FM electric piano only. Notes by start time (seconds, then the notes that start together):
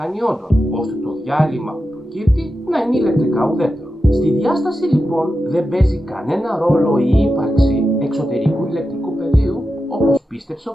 0.50 A3 D4 E4 F#4 B4
2.94 A3 D4 E4 F#4 B4
4.04 G#3 D4 E4 F#4 B4
6.69 G#3 D4 E4 F#4 B4
7.13 A3 C#4 E4 G#4 C#5
7.56 A3 C#4 E4 G#4 C#5
10.00 A3 C#4 E4 G#4 C#5